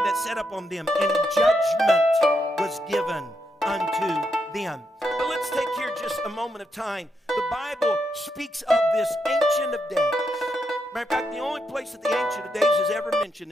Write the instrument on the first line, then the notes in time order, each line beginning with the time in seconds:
pipa
Already playing: A2 B4
0.87 D5
0.95 D5
1.01 D5
1.09 D5
1.15 D5
1.24 D5
1.37 E5
1.79 G5
1.89 E5
2.21 D3 D5
2.58 A4
2.93 B4
3.36 A4
3.62 A2 A4
3.70 A4
3.80 A4
3.88 A4
3.93 A4
4.02 A4
4.09 A4
4.16 A4
4.23 A4
4.33 A4
5.02 B2 B4
5.11 B4
5.19 B4
5.28 B4
5.35 B4
5.44 B4
5.52 B4
5.57 B4
5.67 B4
5.78 D5
5.87 D5
5.96 D5
6.03 D5
6.10 D5
6.18 D5
7.29 B4
7.82 D5
8.70 E5
9.25 E5
9.41 D5
9.97 D5
10.12 B4
10.19 B4
10.27 B4
10.34 B4
10.41 B4
10.48 B4
10.54 B4
10.62 B4
10.69 B4
11.10 A2 A4
12.05 D5
12.12 B2 B4
12.62 D5
13.12 D5